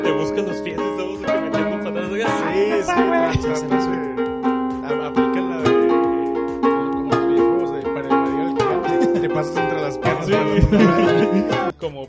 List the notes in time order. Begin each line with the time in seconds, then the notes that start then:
Already playing: G#3 D#4
0.03 D#4 G#4 C#5
0.49 D#4 C#5
0.78 D#4 G#4 C#5
1.24 C#4 E4 C#5
1.28 E4
1.52 G#3 D#4 E4 G#4 C#5
1.65 D#4
1.97 D#4 C#5
2.24 G#3 C#4 D#4 E4 G#4 C#5
2.70 D#4 E4 C#5
2.96 C4 G4 G#4 A#4
3.43 C4 G#4 A#4
3.71 C4 G4 G#4 A#4
4.17 C4 G#4 A#4
4.43 C4 G4 G#4 A#4
4.89 C4 G#4 A#4
5.16 C4 G4 G#4 A#4
5.62 C4 F4 G#4 A#4
5.89 C#4 F4 G#4 A#4
6.35 C#4 F4 A#4
6.63 C#4 F4 G#4 A#4
7.09 C#4 F4 G#4 A#4
7.37 C#4 F4 G#4 A#4
7.84 C#4 F4 A#4
8.10 C#4 F4 G#4 A#4
8.56 C4 F4 A#4
8.83 D#4 G4 G#4 C5
9.29 D#4 G4 C5
9.55 D#4 G4 G#4 C5
10.02 D#4 G4 C5
10.30 D#4 G#4 C5
10.77 C#4 D#4 F4 C5
11.04 D#4 G#4 C5
11.09 G#4
11.49 C#4 D#4 F4 G4 C5